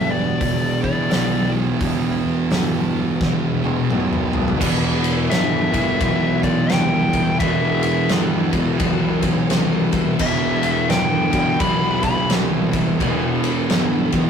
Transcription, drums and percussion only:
0.41 kick, open hi-hat
0.84 kick
1.11 snare, open hi-hat
1.81 kick, open hi-hat
2.51 snare, open hi-hat
3.21 kick, snare
3.64 high tom
3.90 mid tom
4.13 mid tom
4.33 floor tom
4.48 floor tom
4.61 kick, crash
5.04 ride
5.31 snare, ride
5.74 kick, ride
6.01 kick, ride
6.43 kick, ride
6.70 snare, ride
7.13 kick, ride
7.40 kick, ride
7.83 ride
8.09 snare, ride
8.53 kick, ride
8.80 kick, ride
9.23 kick, ride
9.50 snare, ride
9.93 kick, ride
10.19 kick, crash
10.63 ride
10.90 snare, ride
11.33 kick, ride
11.60 kick, ride
12.03 kick, ride
12.30 snare, ride
12.73 kick, ride
13.00 kick, ride
13.44 ride
13.70 snare, ride
14.12 kick, ride

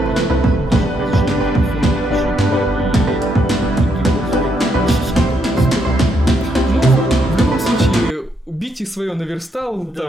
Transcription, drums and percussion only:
0.16 snare
0.44 kick
0.72 kick, snare
1.13 kick
1.27 snare
1.55 kick
1.83 kick, snare
2.38 snare
2.94 kick, snare, closed hi-hat
3.22 closed hi-hat
3.35 kick
3.49 snare, closed hi-hat
3.77 kick, closed hi-hat
4.05 kick, snare, closed hi-hat
4.33 closed hi-hat
4.60 snare, closed hi-hat
4.88 kick, snare, open hi-hat
5.16 kick, snare, closed hi-hat
5.44 snare, closed hi-hat
5.58 kick
5.71 snare, clap, closed hi-hat
5.99 kick, snare, closed hi-hat
6.27 kick, snare, closed hi-hat
6.55 snare, closed hi-hat
6.83 snare, clap, closed hi-hat
7.11 snare, closed hi-hat
7.38 kick, snare, closed hi-hat
7.66 snare, closed hi-hat
7.80 kick
7.94 snare, clap, closed hi-hat

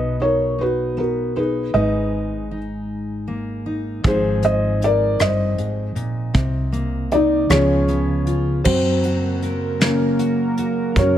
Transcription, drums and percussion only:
4.04 kick, closed hi-hat
4.42 closed hi-hat
4.82 closed hi-hat
5.20 cross-stick, closed hi-hat
5.58 closed hi-hat
5.96 closed hi-hat
6.34 kick, closed hi-hat
6.73 closed hi-hat
7.12 closed hi-hat
7.50 cross-stick, closed hi-hat
7.89 closed hi-hat
8.27 closed hi-hat
8.65 kick, crash
9.04 closed hi-hat
9.42 closed hi-hat
9.81 snare, closed hi-hat
10.19 closed hi-hat
10.57 closed hi-hat
10.96 kick, closed hi-hat

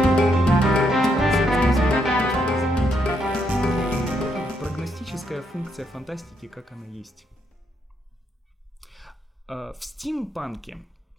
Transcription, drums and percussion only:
0.03 cowbell, high conga
0.18 cowbell, high conga, claves
0.33 high conga
0.47 cowbell, high conga
0.62 cowbell, high conga
0.76 cowbell, claves
0.90 high conga
1.04 cowbell, high conga
1.19 high conga
1.33 cowbell, high conga, low conga, claves
1.48 high conga
1.62 cowbell, high conga, claves
1.76 cowbell, high conga
1.91 cowbell, high conga
2.05 high conga, claves
2.20 cowbell, high conga
2.34 cowbell, high conga
2.48 cowbell, high conga, claves
2.63 high conga
2.77 cowbell, high conga
2.91 cowbell
3.06 cowbell, high conga, long guiro, claves
3.21 high conga
3.35 cowbell, high conga, short guiro
3.49 high conga, short guiro
3.63 cowbell, high conga, low conga, long guiro, claves
3.78 high conga, low conga
3.92 cowbell, high conga, short guiro, claves
4.06 cowbell, high conga, short guiro
4.21 cowbell, high conga, long guiro
4.35 high conga, claves
4.50 cowbell, high conga, short guiro
4.64 cowbell, high conga, short guiro
4.78 cowbell, high conga, long guiro, claves
4.93 high conga
5.07 cowbell, high conga, short guiro
5.22 cowbell, short guiro
5.36 cowbell, high conga, long guiro, claves
5.51 high conga
5.65 cowbell, high conga, short guiro
5.79 high conga, short guiro
5.93 cowbell, high conga, low conga, long guiro, claves
6.08 high conga
6.22 cowbell, high conga, short guiro, claves
6.36 cowbell, high conga, short guiro
6.50 cowbell, high conga, long guiro
6.65 high conga, claves
6.79 cowbell, high conga, short guiro
6.93 cowbell, high conga, short guiro
7.08 cowbell, high bongo, high conga, long guiro, claves
7.23 high conga
7.36 cowbell, low bongo, high conga, short guiro
7.51 cowbell, low bongo, high conga, short guiro

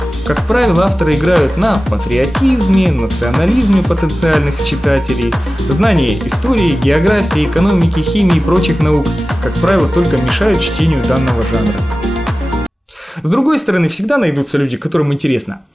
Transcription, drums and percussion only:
0.01 clap, closed hi-hat, shaker
0.13 closed hi-hat, open hi-hat
0.26 closed hi-hat, shaker
0.37 kick, snare, clap, closed hi-hat, shaker
0.51 shaker
0.62 closed hi-hat, open hi-hat
0.75 closed hi-hat, shaker
0.87 kick, closed hi-hat, shaker
1.00 shaker
1.12 snare, closed hi-hat, open hi-hat
1.25 snare, closed hi-hat, shaker
1.36 kick, snare, clap, closed hi-hat, open hi-hat, shaker
1.49 cross-stick, shaker
1.61 snare, closed hi-hat, open hi-hat
1.74 closed hi-hat, shaker
1.86 kick, closed hi-hat, shaker
2.00 snare, shaker
2.11 closed hi-hat, open hi-hat
2.23 closed hi-hat, shaker
2.35 kick, snare, clap, closed hi-hat, shaker
2.49 clap, shaker
2.61 closed hi-hat, open hi-hat
2.73 closed hi-hat, shaker
2.85 kick, closed hi-hat, shaker
2.98 shaker
3.10 snare, open hi-hat
3.23 closed hi-hat, shaker
3.35 kick, snare, clap, closed hi-hat, shaker
3.48 cross-stick, snare, open hi-hat, shaker
3.60 open hi-hat
3.72 snare, closed hi-hat, shaker
3.84 kick, closed hi-hat, shaker
3.97 clap, closed hi-hat, shaker
4.09 closed hi-hat, open hi-hat
4.22 closed hi-hat, shaker
4.33 kick, snare, clap, closed hi-hat, shaker
4.47 shaker
4.59 snare, closed hi-hat, open hi-hat
4.72 closed hi-hat, shaker
4.84 kick, closed hi-hat, shaker
4.97 closed hi-hat, shaker
5.08 closed hi-hat, open hi-hat
5.21 closed hi-hat, shaker
5.33 kick, snare, clap, closed hi-hat, open hi-hat, shaker
5.46 cross-stick, shaker
5.58 snare, closed hi-hat, open hi-hat
5.71 closed hi-hat, shaker
5.82 kick, closed hi-hat, shaker
5.95 snare, shaker
6.07 closed hi-hat, open hi-hat
6.21 cross-stick, closed hi-hat, shaker
6.32 kick, snare, clap, closed hi-hat, shaker
6.45 clap, shaker
6.57 closed hi-hat, open hi-hat
6.70 closed hi-hat, shaker
6.82 kick, closed hi-hat, shaker
6.95 shaker
7.07 closed hi-hat, open hi-hat
7.20 closed hi-hat, shaker
7.32 kick, snare, clap, closed hi-hat, shaker
7.45 cross-stick, shaker
7.56 closed hi-hat, open hi-hat
7.69 closed hi-hat, shaker
7.81 kick, closed hi-hat, shaker
7.94 clap, closed hi-hat, shaker
8.06 closed hi-hat, open hi-hat
8.18 closed hi-hat, shaker
8.31 kick, snare, clap, closed hi-hat, shaker
8.44 shaker
8.56 closed hi-hat, open hi-hat
8.69 closed hi-hat, shaker
8.80 kick, closed hi-hat, shaker
8.92 shaker
9.05 snare, closed hi-hat, open hi-hat
9.18 snare, closed hi-hat, shaker
9.30 kick, snare, clap, closed hi-hat, open hi-hat, shaker
9.42 cross-stick, shaker
9.55 snare, closed hi-hat, open hi-hat
9.67 closed hi-hat, shaker
9.79 kick, closed hi-hat, shaker
9.92 snare, shaker
10.04 closed hi-hat, open hi-hat
10.17 closed hi-hat, shaker
10.29 kick, snare, clap, closed hi-hat, shaker
10.42 clap, shaker
10.53 closed hi-hat, open hi-hat
10.67 closed hi-hat, shaker
10.78 kick, closed hi-hat, shaker
10.92 shaker
11.03 snare, open hi-hat
11.17 closed hi-hat, shaker
11.28 kick, snare, clap, closed hi-hat, shaker
11.41 cross-stick, snare, open hi-hat, shaker
11.53 open hi-hat
11.66 snare, closed hi-hat, shaker
11.78 kick, closed hi-hat, shaker
11.91 clap, closed hi-hat, shaker
12.03 closed hi-hat, open hi-hat
12.15 closed hi-hat, shaker
12.27 kick, snare, clap, closed hi-hat, shaker
12.41 shaker
12.52 closed hi-hat, open hi-hat

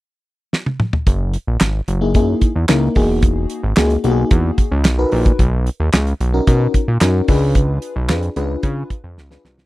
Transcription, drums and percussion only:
0.53 snare
0.66 high tom
0.80 mid tom
0.93 floor tom
1.07 kick, closed hi-hat
1.34 closed hi-hat
1.60 snare, clap, closed hi-hat
1.88 closed hi-hat
2.14 kick, closed hi-hat
2.41 kick, closed hi-hat
2.69 snare, clap, closed hi-hat
2.95 kick, open hi-hat
3.22 kick, closed hi-hat
3.50 closed hi-hat
3.76 snare, clap, closed hi-hat
3.90 closed hi-hat
4.04 closed hi-hat
4.31 kick, closed hi-hat
4.58 kick, closed hi-hat
4.85 snare, clap, closed hi-hat
5.12 open hi-hat
5.25 kick, closed hi-hat
5.39 kick, closed hi-hat
5.67 closed hi-hat
5.93 snare, clap, closed hi-hat
6.07 closed hi-hat
6.21 closed hi-hat
6.47 kick, closed hi-hat
6.74 kick, closed hi-hat
7.01 snare, clap, closed hi-hat
7.28 kick, open hi-hat
7.55 kick, closed hi-hat
7.82 closed hi-hat
8.09 snare, clap, closed hi-hat
8.23 closed hi-hat
8.36 closed hi-hat
8.63 kick, closed hi-hat
8.90 kick, closed hi-hat
9.18 snare
9.31 snare
9.45 snare
9.58 snare

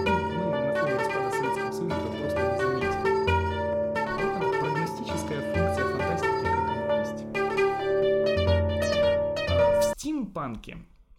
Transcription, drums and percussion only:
0.07 tabla tin, tabla ge
0.53 tabla na
0.77 tabla na
0.99 tabla tin
1.45 tabla na
1.91 tabla na, tabla ge
2.14 tabla te
2.25 tabla ge
2.36 tabla na, tabla ge
2.59 tabla te
2.82 tabla na, tabla ge
3.04 tabla ge
3.27 tabla tin, tabla ge
3.73 tabla te
3.84 tabla te
3.95 tabla ke
4.06 tabla te
4.17 tabla tin
4.40 tabla na
4.63 tabla te
4.74 tabla te
4.86 tabla ke
4.98 tabla te
5.09 tabla na, tabla ge
5.31 tabla te
5.54 tabla tin, tabla ge
6.00 tabla na, tabla ge
6.22 tabla te
6.44 tabla tin, tabla ge
6.89 tabla na
7.35 tabla tin
7.79 tabla te
7.90 tabla te
8.02 tabla ke
8.13 tabla te
8.24 tabla te
8.36 tabla tin, tabla ge
8.47 tabla na, tabla ge
8.82 tabla te
8.93 tabla tin, tabla ge
9.03 tabla na, tabla ge
9.37 tabla te
9.48 tabla tin, tabla ge
9.59 tabla tin, tabla ge

